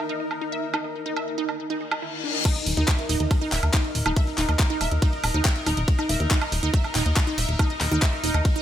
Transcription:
Already playing: ambient pad D#4 A#4 A#5, synth texture D#4 A#4
0.09 synth arpeggio sound D#4
0.20 synth arpeggio sound D#5
0.31 high woodblock
0.42 synth arpeggio sound D#4, ambient pad G#5
0.52 synth arpeggio sound E5
0.74 synth arpeggio sound D#4, high woodblock
0.84 synth arpeggio sound D#5
1.06 synth arpeggio sound D#4
1.16 synth arpeggio sound E5, high woodblock
1.38 synth arpeggio sound D#4
1.49 synth arpeggio sound D#5, high woodblock
1.59 reverse cymbal
1.70 synth arpeggio sound D#4
1.81 synth arpeggio sound D#4
1.91 synth arpeggio sound D#4, high woodblock
2.02 synth arpeggio sound E4
2.24 synth arpeggio sound D4
2.34 synth arpeggio sound D#5
2.45 synth arpeggio sound D#4, synth texture D#4 A#4, kick, closed hi-hat, crash, ride, high woodblock
2.56 synth arpeggio sound D#5, closed hi-hat
2.66 analog synth bass D#1, open hi-hat
2.77 analog synth bass D#2, synth arpeggio sound D#4, closed hi-hat
2.88 synth arpeggio sound E5, kick, clap, closed hi-hat, ride, high woodblock
2.99 closed hi-hat
3.09 analog synth bass D#1, synth arpeggio sound D#4, open hi-hat
3.20 analog synth bass D#2, synth arpeggio sound D#5, closed hi-hat
3.31 kick, closed hi-hat, ride, high woodblock
3.42 synth arpeggio sound D#4, closed hi-hat
3.52 analog synth bass D#1, synth arpeggio sound E5, clap, open hi-hat
3.63 analog synth bass D#2, ambient pad A#5, closed hi-hat, high woodblock
3.74 synth arpeggio sound D#4, kick, clap, closed hi-hat, ride
3.84 synth arpeggio sound D#5, closed hi-hat
3.95 analog synth bass D#1, open hi-hat
4.06 analog synth bass D#1, synth arpeggio sound D#4, closed hi-hat, high woodblock
4.16 synth arpeggio sound E5, kick, closed hi-hat, ride
4.27 closed hi-hat
4.38 analog synth bass D#1, synth arpeggio sound D#4, clap, open hi-hat
4.49 analog synth bass D#2, synth arpeggio sound D#5, closed hi-hat, high woodblock
4.59 kick, clap, closed hi-hat, ride
4.70 synth arpeggio sound D#4, closed hi-hat
4.81 analog synth bass D#1, synth arpeggio sound E5, open hi-hat, high woodblock
4.91 analog synth bass D#2, closed hi-hat
5.02 synth arpeggio sound D#4, kick, closed hi-hat, ride
5.13 synth arpeggio sound D#5, closed hi-hat
5.24 analog synth bass D#1, open hi-hat, high woodblock
5.34 analog synth bass D#2, synth arpeggio sound D#4, closed hi-hat
5.45 synth arpeggio sound E5, kick, clap, closed hi-hat, ride
5.56 closed hi-hat
5.66 analog synth bass D#1, synth arpeggio sound D#4, open hi-hat, high woodblock
5.77 analog synth bass D#1, synth arpeggio sound D#5, closed hi-hat
5.88 kick, closed hi-hat, ride
5.99 synth arpeggio sound D#4, closed hi-hat, high woodblock
6.09 analog synth bass D#1, synth arpeggio sound E5, open hi-hat
6.20 analog synth bass D#2, closed hi-hat
6.31 synth arpeggio sound D#4, kick, clap, closed hi-hat, ride
6.41 synth arpeggio sound D#5, closed hi-hat, high woodblock
6.52 analog synth bass D#1, open hi-hat
6.63 analog synth bass D#2, synth arpeggio sound D#4, closed hi-hat
6.74 synth arpeggio sound E5, kick, closed hi-hat, ride
6.84 closed hi-hat, high woodblock
6.95 analog synth bass D#1, synth arpeggio sound D#4, clap, open hi-hat
7.06 analog synth bass D#2, synth arpeggio sound D#5, closed hi-hat
7.16 kick, clap, closed hi-hat, ride, high woodblock
7.27 synth arpeggio sound D#4, closed hi-hat
7.38 analog synth bass D#1, synth arpeggio sound E5, open hi-hat
7.49 analog synth bass D#1, closed hi-hat
7.59 synth arpeggio sound D#4, kick, closed hi-hat, ride, high woodblock
7.70 synth arpeggio sound D#5, closed hi-hat
7.81 analog synth bass D#1, clap, open hi-hat
7.91 analog synth bass D#2, synth arpeggio sound D#4, closed hi-hat
8.02 synth arpeggio sound E5, kick, clap, closed hi-hat, ride, high woodblock
8.13 closed hi-hat
8.24 analog synth bass D#1, synth arpeggio sound D#4, open hi-hat
8.34 analog synth bass D#2, synth arpeggio sound D#5, closed hi-hat, high woodblock
8.45 kick, closed hi-hat, ride
8.56 synth arpeggio sound D#4, closed hi-hat

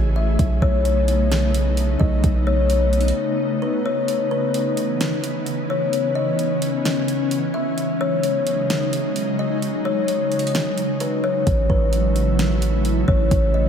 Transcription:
Already playing: 808-style bass A1, ambient pad C#3 A3 E4 G#4, kalimba D#5
0.16 kalimba E5
0.39 808-style bass B1, ambient pad C#3 B3 D#4, kick, closed hi-hat
0.62 808-style bass B1, kalimba C#5, kick
0.85 closed hi-hat
1.08 closed hi-hat
1.32 snare, closed hi-hat
1.54 closed hi-hat
1.77 closed hi-hat
2.00 808-style bass B1, kalimba D#5, kick
2.24 808-style bass B1, kick, closed hi-hat
2.47 kalimba C#5
2.70 closed hi-hat
2.93 closed hi-hat
3.01 closed hi-hat
3.08 closed hi-hat
3.62 kalimba B4
3.86 kalimba C#5
4.08 ambient pad E3, closed hi-hat
4.31 kalimba B4
4.54 closed hi-hat
4.77 closed hi-hat
5.01 snare, closed hi-hat
5.24 closed hi-hat
5.46 closed hi-hat
5.70 kalimba C#5
5.93 ambient pad C#4, closed hi-hat
6.15 kalimba D#5
6.39 closed hi-hat
6.62 closed hi-hat
6.85 snare, closed hi-hat
7.08 closed hi-hat
7.31 closed hi-hat
7.54 kalimba E5
7.78 ambient pad F#3 G#3 D#4, closed hi-hat
8.01 kalimba C#5
8.23 closed hi-hat
8.47 closed hi-hat
8.70 snare, closed hi-hat
8.93 closed hi-hat
9.16 closed hi-hat
9.39 kalimba D#5
9.62 closed hi-hat
9.85 kalimba C#5
10.08 closed hi-hat
10.32 closed hi-hat
10.39 closed hi-hat
10.47 closed hi-hat
10.55 snare, closed hi-hat
10.78 closed hi-hat
11.00 kalimba B4, closed hi-hat
11.24 kalimba C#5
11.47 808-style bass A1, ambient pad C#3 A3 E4, kick, closed hi-hat
11.70 808-style bass A1, kalimba B4, kick
11.93 closed hi-hat
12.16 closed hi-hat
12.39 snare, closed hi-hat
12.62 closed hi-hat
12.85 closed hi-hat
13.08 808-style bass A1, kalimba C#5, kick
13.31 808-style bass A1, ambient pad F#4, kick, closed hi-hat
13.54 kalimba D#5

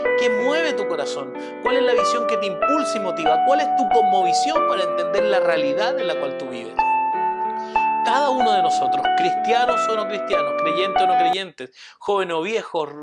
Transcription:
Already playing: steel-string acoustic guitar D2 F#3 B3 D4
0.05 steel-string acoustic guitar D3, clean electric guitar B4
0.38 steel-string acoustic guitar F#3
0.71 steel-string acoustic guitar B3
1.01 steel-string acoustic guitar D2
1.35 steel-string acoustic guitar D4
1.66 steel-string acoustic guitar B3, clean electric guitar B4
1.98 steel-string acoustic guitar G2 A3 D4 G4, clean electric guitar D5
2.31 steel-string acoustic guitar D4
2.62 steel-string acoustic guitar D3, clean electric guitar E5
2.95 steel-string acoustic guitar A3
3.26 steel-string acoustic guitar D4, clean electric guitar F#5
3.59 steel-string acoustic guitar D3
3.90 steel-string acoustic guitar G2, clean electric guitar F#5
4.21 steel-string acoustic guitar F#2
4.54 steel-string acoustic guitar F2 A3 C4 F4, clean electric guitar D5
4.87 steel-string acoustic guitar C4
5.17 steel-string acoustic guitar F3, clean electric guitar C5
5.50 steel-string acoustic guitar A3
5.83 steel-string acoustic guitar A3
5.99 steel-string acoustic guitar C4
6.15 steel-string acoustic guitar C3
6.47 steel-string acoustic guitar F2
6.79 steel-string acoustic guitar E2, clean electric guitar A5
7.12 steel-string acoustic guitar D2 F#3 A3 F#4
7.44 steel-string acoustic guitar A3
7.76 steel-string acoustic guitar D3, clean electric guitar A5
8.08 steel-string acoustic guitar F#3
8.40 steel-string acoustic guitar A3, clean electric guitar F#5
8.73 steel-string acoustic guitar A2
9.04 steel-string acoustic guitar F#4, clean electric guitar F#5
9.37 steel-string acoustic guitar A3
9.66 steel-string acoustic guitar D2 F#3 B3 D4, clean electric guitar E5
10.00 steel-string acoustic guitar B3
10.32 steel-string acoustic guitar D3, clean electric guitar D5
10.64 steel-string acoustic guitar F#3
10.96 steel-string acoustic guitar A3, clean electric guitar F#5
11.12 steel-string acoustic guitar B3
11.28 steel-string acoustic guitar D2

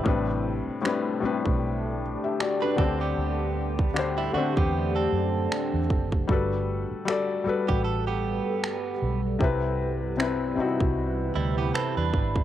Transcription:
Already playing: felt piano G4 E5
0.03 fingered electric bass A1, felt piano A2 G3 C4 D4, ambient pad A3 D4 G4, kick
0.08 felt piano B4
0.67 muted fingered electric bass stroke
0.81 felt piano A2 G3 C4 D4, finger snap
0.86 felt piano B4
1.20 felt piano A2 G3 C4 D4, muted fingered electric bass stroke
1.25 felt piano B4
1.46 fingered electric bass B1, kick
2.24 felt piano G4 E5
2.40 felt piano F#4 D5, finger snap
2.62 clean electric guitar D4 B4, felt piano D4 B4
2.76 fingered electric bass D2, felt piano D3 D4 G4, ambient pad D3 A3, clean electric guitar C4 A4, kick
2.81 felt piano C4
3.01 clean electric guitar B3 G4
3.18 fingered electric bass D2
3.79 kick
3.94 felt piano D3 D4 G4, finger snap
3.99 felt piano C5
4.18 clean electric guitar G3 E4
4.33 felt piano D3 D4 G4, clean electric guitar A3 F#4, ambient pad D4, muted fingered electric bass stroke
4.38 felt piano C4
4.57 fingered electric bass E2, clean electric guitar B3 G4, kick
4.96 clean electric guitar C4 A4
5.12 fingered electric bass F#2
5.52 finger snap
5.74 fingered electric bass E2
5.90 fingered electric bass F#1, kick
6.12 kick
6.28 fingered electric bass G1, felt piano G3 F#4 A4, ambient pad G3 A4 B4 F#5, kick
6.32 felt piano B4
6.91 muted fingered electric bass stroke
7.05 felt piano G3 F#4 A4, finger snap
7.10 felt piano D5
7.44 felt piano G3 F#4 A4, muted fingered electric bass stroke
7.49 felt piano B4
7.68 fingered electric bass A1, clean electric guitar B3 G4, kick
7.85 clean electric guitar A4
8.07 clean electric guitar B3 G4
8.64 finger snap
9.02 fingered electric bass B1
9.39 fingered electric bass C2, felt piano C3 C4 E4, ambient pad C3 E4 B4, kick
9.44 felt piano B4
10.17 felt piano C3 C4 E4, finger snap
10.22 felt piano B4
10.55 felt piano C3 C4 D#4, muted fingered electric bass stroke
10.60 felt piano F#4
10.65 felt piano E4
10.80 fingered electric bass C2, kick
11.35 fingered electric bass D2, clean electric guitar G3 E4
11.58 clean electric guitar B3 G4
11.74 clean electric guitar C4 A4, finger snap
11.97 fingered electric bass E2, clean electric guitar D4 B4
12.14 fingered electric bass G#1, kick
12.36 kick

